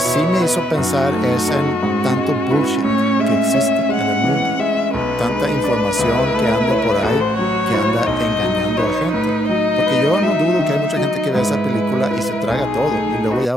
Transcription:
0.00 0.73 E2 soft
0.00 0.41 B3 soft
0.00 0.79 E4 medium
0.00 0.80 G#4 soft
0.00 0.43 C#5 medium
0.04 0.63 B2 soft
0.41 0.77 B3 soft
0.41 0.77 B4 medium
0.77 1.78 F#2 soft
0.77 1.83 D#4 medium
0.77 2.80 F#4 medium
1.12 1.68 A3 soft
1.48 1.78 D#4 soft
1.48 1.78 A4 soft
1.81 2.82 G#2 soft
1.81 4.96 C#4 medium
2.16 2.71 G#3 soft
2.51 2.81 E4 soft
2.51 2.82 B4 soft
2.84 4.90 A2 medium
2.84 3.21 C#5 medium
3.19 3.75 G#3 soft
3.19 3.92 E5 medium
3.54 4.10 C#5 soft
3.89 4.45 G#3 soft
3.89 4.61 F#5 medium
4.24 4.80 E3 soft
4.59 4.93 G#3 soft
4.59 4.94 E5 medium
4.94 5.95 B1 medium
4.94 5.30 B3 soft
4.94 7.05 B4 medium
5.29 5.84 G#3 soft
5.29 5.64 D#4 medium
5.63 5.97 D4 soft
5.63 5.95 D4 soft
5.63 5.95 D5 soft
5.98 7.00 C#2 soft
5.98 7.05 E4 medium
6.34 6.90 A3 soft
6.68 7.00 E4 soft
6.68 7.00 C#5 soft
7.03 8.04 A1 medium
7.03 8.06 F#4 medium
7.03 7.22 A4 medium
7.21 7.36 C5 medium
7.37 7.94 F#3 soft
7.37 8.08 C#5 medium
7.73 8.04 E4 soft
7.73 8.04 C5 soft
8.06 9.10 B1 medium
8.06 11.31 D#4 medium
8.06 8.79 D#5 medium
8.43 8.99 F#3 soft
8.77 9.10 D#4 soft
8.77 9.10 B4 soft
8.77 9.12 C#5 medium
9.12 11.31 A2 soft
9.12 9.47 B4 medium
9.47 10.08 F#3 soft
9.47 10.24 D#5 medium
9.86 10.45 B4 soft
10.22 10.82 F#3 soft
10.22 10.98 E5 medium
10.59 11.20 D#3 soft
10.97 11.35 F#3 soft
10.97 11.34 D#5 medium
11.35 12.46 G#2 soft
11.35 12.52 E4 medium
11.35 12.50 B4 medium
11.73 12.34 G#3 soft
12.11 12.46 E4 soft
12.11 12.46 B4 soft
12.49 13.45 B1 soft
12.49 13.45 D#4 soft
12.49 13.33 G#4 medium
12.89 13.45 A3 soft
13.30 13.45 D#4 soft
13.30 13.45 F#4 soft
13.30 13.45 B4 soft

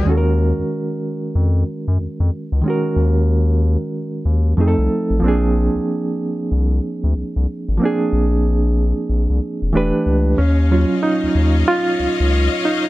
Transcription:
0.00 0.18 C#3 medium
0.00 2.58 D#3 medium
0.00 0.18 F#3 medium
0.00 0.18 A#3 medium
0.00 0.18 F#4 medium
0.05 0.53 D#2 medium
0.05 2.59 G#3 medium
0.05 2.60 C#4 medium
0.05 2.61 F#4 medium
0.11 0.17 A4 medium
0.17 2.65 A#4 medium
0.59 0.64 F2 soft
1.35 1.64 F2 loud
1.88 1.98 F#2 medium
2.00 2.08 F2 soft
2.20 2.30 F2 medium
2.52 2.63 C#2 medium
2.62 4.52 D#3 medium
2.62 4.53 G#3 medium
2.66 4.54 C#4 medium
2.66 4.55 F#4 medium
2.70 4.56 A#4 medium
2.96 3.77 D#2 loud
4.25 4.54 D#2 medium
4.57 4.76 F2 loud
4.57 5.19 F3 medium
4.57 5.22 A3 medium
4.57 5.22 C4 medium
4.57 5.23 D#4 medium
4.57 4.67 G#4 medium
4.68 5.27 A4 medium
4.78 4.89 C2 loud
5.10 5.21 A1 medium
5.20 5.69 A#1 loud
5.20 7.75 F3 medium
5.20 7.76 A#3 medium
5.24 7.77 C4 medium
5.24 7.78 D4 medium
5.28 7.79 G#4 medium
5.75 5.80 C2 medium
6.52 6.80 C2 medium
7.04 7.14 D2 medium
7.16 7.24 C2 soft
7.36 7.47 C2 medium
7.69 7.79 G#1 medium
7.78 9.68 F3 medium
7.78 9.69 A#3 medium
7.82 9.70 C4 medium
7.82 9.71 D4 medium
7.82 9.72 G#4 medium
8.13 8.93 A#1 loud
9.10 9.27 A#1 loud
9.30 9.40 C2 medium
9.62 9.72 F1 medium
9.73 9.92 E1 loud
9.73 10.37 E3 medium
9.73 10.38 A3 medium
9.73 10.39 D4 medium
9.73 10.39 G4 medium
9.77 10.40 B4 medium
10.06 10.35 C#2 medium
10.37 10.85 D#2 loud
10.37 10.71 C#4 medium
10.37 12.89 C#5 medium
10.37 12.89 D#5 medium
10.37 12.89 F5 medium
10.71 12.89 F#3 medium
10.71 12.89 C#4 soft
10.71 11.67 F4 medium
11.03 11.63 D#4 loud
11.24 11.28 D#2 soft
11.35 11.64 D#2 medium
11.68 12.67 F4 loud
12.00 12.08 C#2 soft
12.20 12.49 C#2 medium
12.65 12.89 D#4 medium

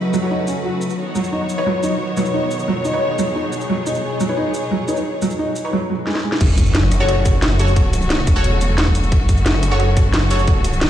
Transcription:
0.00 0.94 C#3 medium
0.00 0.98 F#3 medium
0.00 0.94 A3 medium
0.00 0.99 E4 medium
0.00 3.66 F#4 medium
0.00 0.99 A4 medium
0.00 0.96 B4 medium
0.00 0.98 C#5 medium
0.14 0.18 F#3 loud
0.14 shaker medium
0.22 0.97 F#4 medium
0.22 0.97 A4 medium
0.22 0.97 C#5 medium
0.31 0.37 D#4 loud
0.48 0.54 C#4 medium
0.48 shaker medium
0.65 0.69 F#4 medium
0.81 shaker medium
0.90 shaker soft
0.98 5.73 B2 medium
0.98 5.69 D#3 medium
0.98 5.69 B3 medium
0.98 5.69 C#5 medium
1.15 1.19 F#3 loud
1.15 shaker medium
1.24 5.73 D#4 medium
1.24 4.50 C#5 medium
1.24 shaker soft
1.32 1.39 D#4 loud
1.46 5.73 G#4 medium
1.46 shaker medium
1.58 1.65 D#4 medium
1.58 1.65 B4 medium
1.58 1.65 C#5 loud
1.66 1.70 F#3 loud
1.83 1.90 D#4 loud
1.83 shaker medium
2.17 2.21 F#3 loud
2.17 2.28 D#4 medium
2.17 2.28 B4 medium
2.17 2.28 C#5 medium
2.17 shaker medium
2.26 shaker soft
2.34 2.41 D#4 medium
2.51 shaker medium
2.59 shaker soft
2.68 2.72 F#3 loud
2.85 2.91 D#4 loud
2.85 shaker medium
2.93 4.27 D#4 medium
2.93 4.27 B4 medium
2.93 4.27 C#5 medium
3.19 3.23 F#3 loud
3.19 shaker medium
3.36 3.42 D#4 loud
3.53 shaker medium
3.61 shaker soft
3.70 3.74 F#3 loud
3.70 5.71 G#4 medium
3.86 3.93 D#4 loud
3.86 shaker medium
3.95 shaker soft
4.20 4.24 F#3 loud
4.20 shaker medium
4.29 4.36 D#4 medium
4.29 4.36 B4 medium
4.29 4.36 C#5 loud
4.37 4.44 D#4 loud
4.54 shaker medium
4.71 4.75 F#3 loud
4.88 4.95 D#4 medium
4.88 5.00 D#4 medium
4.88 5.00 B4 medium
4.88 5.00 C#5 medium
4.88 shaker medium
4.97 shaker soft
5.22 5.26 F#3 loud
5.22 shaker medium
5.31 shaker soft
5.39 5.46 D#4 loud
5.56 shaker medium
5.64 5.73 D#4 medium
5.64 5.73 B4 medium
5.64 5.73 C#5 medium
5.73 5.77 F#3 loud
5.90 5.94 F#3 medium
6.07 6.11 G#3 medium
6.07 snare medium
6.15 snare medium
6.24 6.28 G#3 medium
6.32 snare medium
6.41 6.56 F#1 loud
6.41 10.89 C#3 medium
6.41 10.89 F#3 medium
6.41 10.89 A3 medium
6.41 10.89 F#4 medium
6.41 kick loud
6.41 closed hi-hat medium
6.41 crash loud
6.41 impact medium
6.58 6.90 F#1 medium
6.58 kick medium
6.58 closed hi-hat medium
6.58 shaker medium
6.66 shaker soft
6.75 snare loud
6.75 closed hi-hat medium
6.83 cross-stick medium
6.92 8.26 F#1 loud
6.92 cross-stick medium
6.92 closed hi-hat loud
6.92 shaker medium
7.00 7.07 F#4 loud
7.00 7.07 A4 medium
7.00 7.07 C#5 loud
7.09 cross-stick medium
7.09 closed hi-hat medium
7.25 kick loud
7.25 closed hi-hat loud
7.25 shaker medium
7.42 snare loud
7.42 closed hi-hat medium
7.59 7.71 F#4 medium
7.59 7.71 A4 medium
7.59 7.71 C#5 medium
7.59 closed hi-hat loud
7.59 shaker medium
7.68 shaker soft
7.76 kick loud
7.76 closed hi-hat medium
7.93 closed hi-hat medium
7.93 shaker medium
8.02 shaker soft
8.10 snare loud
8.10 closed hi-hat medium
8.19 cross-stick medium
8.27 9.11 E1 loud
8.27 kick loud
8.27 closed hi-hat loud
8.27 shaker medium
8.36 9.69 F#4 medium
8.36 9.69 A4 medium
8.36 9.69 C#5 loud
8.44 closed hi-hat medium
8.61 closed hi-hat medium
8.61 shaker medium
8.78 snare loud
8.78 closed hi-hat medium
8.87 kick medium
8.95 closed hi-hat medium
8.95 shaker medium
9.03 shaker soft
9.12 9.28 F#1 loud
9.12 kick loud
9.12 closed hi-hat medium
9.29 9.61 F#1 medium
9.29 kick medium
9.29 closed hi-hat medium
9.29 shaker medium
9.37 shaker soft
9.46 snare loud
9.46 closed hi-hat medium
9.54 cross-stick medium
9.63 10.89 F#1 loud
9.63 cross-stick soft
9.63 closed hi-hat medium
9.63 shaker medium
9.71 9.78 F#4 loud
9.71 9.78 A4 medium
9.71 9.78 C#5 loud
9.80 cross-stick medium
9.80 closed hi-hat medium
9.97 kick loud
9.97 closed hi-hat medium
9.97 shaker medium
10.14 snare loud
10.14 closed hi-hat medium
10.31 10.42 F#4 medium
10.31 10.42 A4 medium
10.31 10.42 C#5 medium
10.31 closed hi-hat medium
10.31 shaker medium
10.39 shaker soft
10.47 kick loud
10.47 closed hi-hat medium
10.64 closed hi-hat medium
10.64 shaker medium
10.73 shaker soft
10.81 snare loud
10.81 closed hi-hat medium

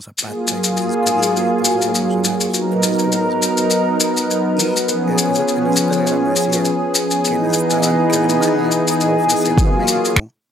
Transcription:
0.17 4.84 F#3 medium
0.17 2.50 A#3 medium
0.17 2.50 F4 medium
0.17 2.50 G#4 medium
0.17 shaker soft
0.47 shaker medium
0.64 shaker medium
0.77 shaker soft
1.07 shaker medium
1.23 shaker medium
1.36 shaker soft
1.65 shaker medium
1.82 shaker medium
1.95 shaker soft
2.24 shaker medium
2.41 shaker soft
2.52 7.19 B3 medium
2.52 4.85 D#4 medium
2.52 4.85 A#4 medium
2.52 shaker soft
2.83 shaker medium
2.99 shaker soft
3.12 shaker soft
3.42 shaker medium
3.57 shaker soft
3.70 shaker soft
4.00 shaker medium
4.17 shaker soft
4.30 shaker soft
4.60 shaker medium
4.76 shaker medium
4.87 7.20 F3 medium
4.87 7.20 C#4 medium
4.87 10.20 G#4 medium
4.87 shaker soft
5.18 shaker medium
5.35 shaker medium
5.48 shaker soft
5.76 shaker medium
5.93 shaker soft
6.07 shaker soft
6.36 shaker medium
6.53 shaker soft
6.65 shaker soft
6.95 shaker medium
7.11 shaker medium
7.22 9.56 E3 medium
7.22 9.56 B3 medium
7.22 9.56 D#4 medium
7.22 shaker soft
7.53 shaker medium
7.70 shaker medium
7.83 shaker soft
8.13 shaker medium
8.29 shaker medium
8.42 shaker soft
8.71 shaker medium
8.88 shaker soft
9.01 shaker soft
9.29 shaker medium
9.45 shaker soft
9.57 10.20 F#3 medium
9.57 10.20 A#3 medium
9.57 10.20 F4 medium
9.57 kick medium
9.57 shaker soft
9.88 shaker medium
10.05 shaker soft
10.16 finger snap medium
10.16 kick loud

